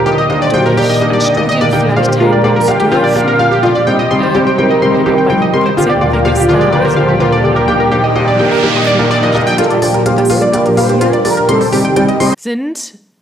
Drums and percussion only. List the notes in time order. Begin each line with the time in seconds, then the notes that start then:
9.58 closed hi-hat
9.70 closed hi-hat
9.82 open hi-hat
9.94 closed hi-hat
10.06 closed hi-hat
10.18 closed hi-hat
10.30 open hi-hat
10.42 closed hi-hat
10.54 closed hi-hat
10.66 closed hi-hat
10.77 open hi-hat
10.89 closed hi-hat
11.01 closed hi-hat
11.13 closed hi-hat
11.25 open hi-hat
11.37 closed hi-hat
11.49 closed hi-hat
11.61 open hi-hat
11.73 open hi-hat
11.85 closed hi-hat
11.96 closed hi-hat
12.09 closed hi-hat
12.20 open hi-hat